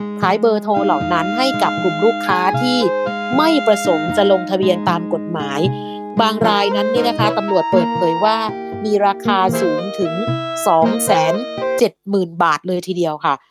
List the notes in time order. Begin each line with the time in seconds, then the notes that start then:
Already playing: C3 G#3 D#4 G#4
0.22 F3
0.75 D#4 F5
1.00 F2 D#4
1.54 G#3
1.77 F3
2.28 G#4 G#5
2.53 C3 F5
2.82 C5
3.07 G#3 F5
3.32 F3
3.84 D#4
4.08 F2 D#4
4.62 G#3
4.87 F3
5.40 G#4
5.64 C3
6.17 G#3
6.41 F3 C#4 F4 A#4
6.72 C5
6.95 D#4 A#4 C5 D#5
7.18 C3 E4
7.23 B4 C#5 E5
7.50 A#5
7.72 A#3 C#5 F5 A#5
7.95 E3
8.48 G4
8.72 G2
9.25 A#3
9.49 E3
9.54 E4 G#4 C5
9.79 D#5
10.01 E4
10.07 E5
10.27 C3 E4
10.82 A#3 A#4 C5 D#5
11.07 E3 C5
11.36 D#5
11.57 G4
11.63 C5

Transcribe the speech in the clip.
ขายเบอร์โทรเหล่านั้นให้กับกลุ่มลูกค้าที่ไม่ประสงค์จะลงทะเบียนตามกฎหมายบางรายนั้นเนี่ยนะคะตำรวจเปิดเผยว่ามีราคาสูงถึง 2 7 0 0 0 0 บาทเลยทีเดียวค่ะ